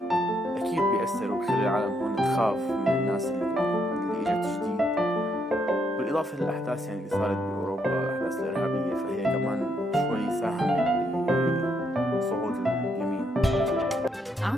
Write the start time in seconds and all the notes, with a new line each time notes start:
Already playing: F4 D5
0.10 F3 A5
0.28 A3
0.45 C4
0.61 F4
0.77 G3 B5
0.96 G3
1.13 B3
1.32 F4
1.48 C3 A5
1.67 G3
1.84 C4
2.00 E4
2.17 C3 G5
2.34 G3
2.51 C4
2.69 E4
2.86 C3 E5
3.07 G3
3.24 C4
3.41 E4
3.56 F3 D5
3.73 A3
3.91 D4
4.09 A3
4.26 F3 F5
4.44 D4
4.60 A3
4.79 D4 E5
4.97 F3 D5
5.15 A3
5.33 D4
5.50 A3 C5
5.68 G3 D4 C5
6.40 D3 B4
7.11 G2 B4
7.78 D5
7.84 C3 C5
8.04 C4
8.21 E4
8.38 G3
8.55 C3 D5
8.73 C4
8.91 E4
9.08 G3
9.25 C3 E5
9.43 C4
9.61 E4
9.78 G3
9.94 D3 F5
10.11 B3
10.28 F4
10.43 F3
10.59 D3 G5
10.69 F5
10.78 B3 E5
10.86 F5
10.95 F4
11.13 F3
11.28 C3 C5
11.46 E3
11.63 E4
11.79 C4
11.96 B2 D5
12.12 G3
12.31 D4
12.48 B3
12.65 B2 E5
12.83 G3
13.00 D4
13.18 B3
13.36 C3 D5
13.44 E5
13.53 G3 D5
13.60 E5
13.68 E4 D5
13.76 E5
13.82 D5
13.87 C4
14.04 C5